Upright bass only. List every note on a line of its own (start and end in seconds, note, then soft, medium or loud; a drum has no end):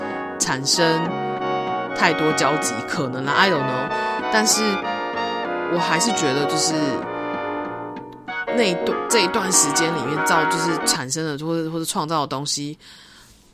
0.10 0.41 F#2 medium
0.42 0.72 F2 loud
0.73 1.04 D#2 medium
1.05 1.36 C#2 loud
1.36 1.66 C#2 loud
1.67 1.98 B1 loud
1.98 2.17 A#1 medium
2.19 muted upright bass stroke soft
2.30 2.49 F#1 loud
2.51 muted upright bass stroke soft
2.62 2.93 G#1 medium
2.93 3.24 A#1 loud
3.24 3.55 B1 medium
3.55 3.86 C#2 loud
3.86 4.05 D#2 medium
4.07 muted upright bass stroke soft
4.19 4.49 F#2 loud
4.50 4.81 A#2 medium
4.82 5.00 G#2 medium
5.02 muted upright bass stroke soft
5.13 5.44 F#2 medium
5.44 5.75 F2 medium
5.76 6.07 D#2 medium
6.07 6.38 C#2 loud
6.39 6.70 A#1 medium
6.70 7.01 B1 medium
7.02 7.33 A#1 medium
7.34 7.64 G#1 medium
7.65 7.95 A#1 medium
7.96 8.27 B1 medium
8.28 8.58 D#2 medium
8.60 8.78 F2 medium
8.80 muted upright bass stroke soft
8.91 9.21 F#2 medium
9.22 9.53 B2 medium
9.55 9.85 A#2 medium
9.86 10.16 G#2 medium
10.18 10.48 F#2 medium
10.48 10.79 F2 medium
10.80 10.96 D#2 medium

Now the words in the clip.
产生 太多交集，可能啦，I don't know。但是我还是觉得就是那一段这一段时间里面造就是产生的或者或者创造的东西，